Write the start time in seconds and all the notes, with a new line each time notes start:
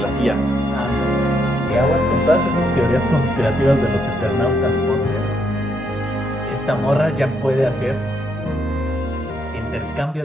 Already playing: C#2 C#3 F3 G#3 C#4 F4 G#4 C#5 F5
0.05 C#2 C#3 A#3
0.46 G#3 C#4 F5
0.86 C#2 F3 G#3 F4 G#4 C#5 F5
1.29 G#3 C#4 F5
1.55 F2
1.59 C4
1.63 F4
1.68 F1 F2 C4 C5 C6
1.72 F1 G#3
2.13 G#3 C4 F5
2.53 F1 F2 G#3 A#3 F4 A#4 C5 A#5
2.95 G#3 C4 F5
3.35 F1 F2 G#3 C4 G#4 G#5
3.77 G#3 C4 F5
4.19 F1 F2 G#3 C4 F4 G4 C5 G5
4.61 G#3 A#3 C4 F5
4.87 G#2
4.91 C4
4.96 D#4
5.01 G#1 G#2 G#3 C4 G#4 A#4 D#5 G#5
5.05 A#3 C4
5.46 A#3 C4 D#5
5.88 G#1 G#2 A#3 C4 D#4 C5
6.31 C4 D#5
6.72 G#1 G#2 A#3
7.15 C4 D#5
7.57 G#1 G#2 D#3 G#3 A#3 D#4 C5 D#5
8.02 C4 D#5
8.28 D#3
8.33 D#4
8.37 F4
8.41 C4 G4
8.45 D#2 D#3 C5 C6
8.88 G3 F4 F5
9.28 D#2 G3 A#3 F4 A#4 D#5 A#5
9.71 G3 F4 F5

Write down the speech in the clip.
la CIA. Anda. Y aguas con todas esas teorías conspirativas de los Eternautas Podcast. Esta morra ya puede hacer intercambio